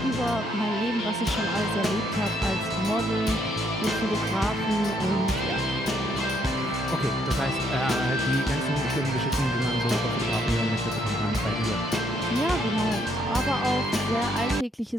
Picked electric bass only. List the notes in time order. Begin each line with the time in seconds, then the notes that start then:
0.13 A#1
1.27 A1
1.55 A1
1.84 A1
2.14 A1
2.41 A2
2.71 A1
2.99 A1
3.27 A1
3.56 A1
3.84 A1
4.13 A1
4.42 A2
4.70 A1
4.99 D2
5.29 C2
5.56 C2
5.85 C2
6.15 C2
6.44 C3
6.71 C2
7.01 C2
7.31 C2
7.59 C2
7.88 C2
8.17 C2
8.46 C3
8.74 C2
9.03 A1
9.33 A#1
9.61 A#1
9.91 A#1
10.20 A#1
10.48 A#2
10.76 A#1
11.05 A#1
11.34 A#1
11.62 A#1
11.92 A#1
12.21 A#1
12.49 A#2
12.78 A#1
13.06 F1
13.35 G1
13.63 G1
13.93 G1
14.22 G1
14.50 G2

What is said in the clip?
über mein Leben, was ich schon alles erlebt habe als Model mit Fotografen und ja. Okay, das heißt, äh, die ganzen schlimmen Geschichten, die man so über Fotografen hören möchte, bekommt man bei dir. Ja, genau. Aber auch sehr alltägliche